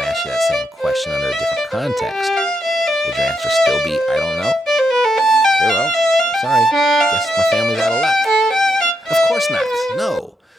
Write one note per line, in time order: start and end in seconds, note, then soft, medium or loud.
0.03 0.15 E5 medium
0.15 0.28 F5 medium
0.29 0.54 E5 medium
0.53 0.61 D5 medium
0.79 1.05 C5 medium
1.06 1.32 D5 medium
1.32 1.59 E5 medium
1.57 1.63 D5 medium
1.71 1.76 C5 medium
1.85 1.98 B4 medium
1.99 2.12 A4 medium
2.11 2.36 G4 medium
2.37 2.62 F5 medium
2.64 2.88 E5 medium
2.87 3.13 D5 medium
3.14 3.27 E5 medium
3.27 3.40 F5 medium
3.40 3.65 E5 medium
3.66 3.91 D5 medium
3.91 4.16 C5 medium
4.16 4.41 D5 medium
4.42 4.50 E5 medium
4.67 4.79 D5 medium
4.78 4.91 C5 medium
4.91 5.04 B4 medium
5.04 5.17 A4 medium
5.17 5.43 A5 medium
5.44 5.68 G5 medium
5.69 5.94 F5 medium
5.94 6.19 E5 medium
6.19 6.33 F5 medium
6.34 6.47 G5 medium
6.47 6.74 A5 medium
6.74 7.01 D4 medium
7.01 7.27 F5 medium
7.27 7.52 E5 medium
7.52 7.78 D5 medium
7.77 7.90 E5 medium
7.90 8.03 F5 medium
8.03 8.29 G5 medium
8.27 8.54 A4 medium
8.53 8.81 G5 medium
8.81 8.89 F5 medium
9.07 9.35 E5 medium
9.35 9.63 D5 medium
9.62 9.92 B4 medium
9.91 10.19 C5 medium